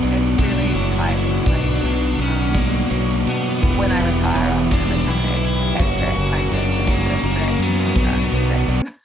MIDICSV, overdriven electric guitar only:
0, 0, Header, 1, 2, 480
1, 0, Start_track
1, 0, Key_signature, 2, "minor"
1, 0, Tempo, 721154
1, 975, Time_signature, 6, 3, 24, 8
1, 5871, End_track
2, 0, Start_track
2, 0, Title_t, "Overdriven electric guitar"
2, 0, Program_c, 0, 29
2, 0, Note_on_c, 0, 59, 97
2, 261, Note_on_c, 0, 62, 96
2, 286, Note_off_c, 0, 59, 0
2, 493, Note_off_c, 0, 62, 0
2, 495, Note_on_c, 0, 64, 111
2, 980, Note_off_c, 0, 64, 0
2, 983, Note_on_c, 0, 62, 99
2, 1470, Note_off_c, 0, 62, 0
2, 1473, Note_on_c, 0, 61, 93
2, 1710, Note_off_c, 0, 61, 0
2, 1712, Note_on_c, 0, 58, 88
2, 2190, Note_on_c, 0, 59, 103
2, 2197, Note_off_c, 0, 58, 0
2, 3149, Note_on_c, 0, 62, 104
2, 3170, Note_off_c, 0, 59, 0
2, 3388, Note_off_c, 0, 62, 0
2, 3390, Note_on_c, 0, 64, 108
2, 3618, Note_off_c, 0, 64, 0
2, 3626, Note_on_c, 0, 64, 106
2, 3843, Note_off_c, 0, 64, 0
2, 3871, Note_on_c, 0, 66, 103
2, 4346, Note_off_c, 0, 66, 0
2, 4348, Note_on_c, 0, 62, 92
2, 4587, Note_off_c, 0, 62, 0
2, 4591, Note_on_c, 0, 58, 96
2, 5071, Note_off_c, 0, 58, 0
2, 5073, Note_on_c, 0, 59, 102
2, 5871, Note_off_c, 0, 59, 0
2, 5871, End_track
0, 0, End_of_file